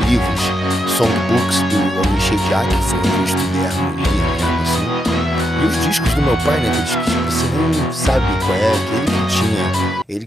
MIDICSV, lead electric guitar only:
0, 0, Header, 1, 2, 480
1, 0, Start_track
1, 0, Tempo, 669643
1, 22, Time_signature, 6, 3, 24, 8
1, 7183, End_track
2, 0, Start_track
2, 0, Title_t, "Lead electric guitar"
2, 0, Program_c, 0, 29
2, 31, Note_on_c, 0, 73, 101
2, 251, Note_off_c, 0, 73, 0
2, 278, Note_on_c, 0, 75, 112
2, 761, Note_off_c, 0, 75, 0
2, 764, Note_on_c, 0, 73, 87
2, 1475, Note_on_c, 0, 70, 74
2, 1498, Note_off_c, 0, 73, 0
2, 2404, Note_off_c, 0, 70, 0
2, 2916, Note_on_c, 0, 73, 84
2, 3136, Note_off_c, 0, 73, 0
2, 3174, Note_on_c, 0, 71, 77
2, 3386, Note_off_c, 0, 71, 0
2, 3406, Note_on_c, 0, 75, 84
2, 3645, Note_off_c, 0, 75, 0
2, 3649, Note_on_c, 0, 76, 85
2, 3869, Note_on_c, 0, 78, 92
2, 3886, Note_off_c, 0, 76, 0
2, 4116, Note_off_c, 0, 78, 0
2, 4119, Note_on_c, 0, 80, 88
2, 4338, Note_off_c, 0, 80, 0
2, 4369, Note_on_c, 0, 78, 93
2, 4993, Note_off_c, 0, 78, 0
2, 4993, Note_on_c, 0, 76, 93
2, 5289, Note_off_c, 0, 76, 0
2, 5801, Note_on_c, 0, 70, 89
2, 6037, Note_off_c, 0, 70, 0
2, 6039, Note_on_c, 0, 71, 92
2, 6256, Note_off_c, 0, 71, 0
2, 6273, Note_on_c, 0, 73, 94
2, 6492, Note_off_c, 0, 73, 0
2, 6502, Note_on_c, 0, 75, 101
2, 6746, Note_off_c, 0, 75, 0
2, 6749, Note_on_c, 0, 73, 84
2, 6969, Note_off_c, 0, 73, 0
2, 6984, Note_on_c, 0, 71, 90
2, 7183, Note_off_c, 0, 71, 0
2, 7183, End_track
0, 0, End_of_file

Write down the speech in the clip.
livros. Songbooks do Almir Shediak, que foi onde eu estudei a harmonia mesmo, assim. E os discos do meu pai, né? Que discos que você nem sabe qual é, que ele que tinha, ele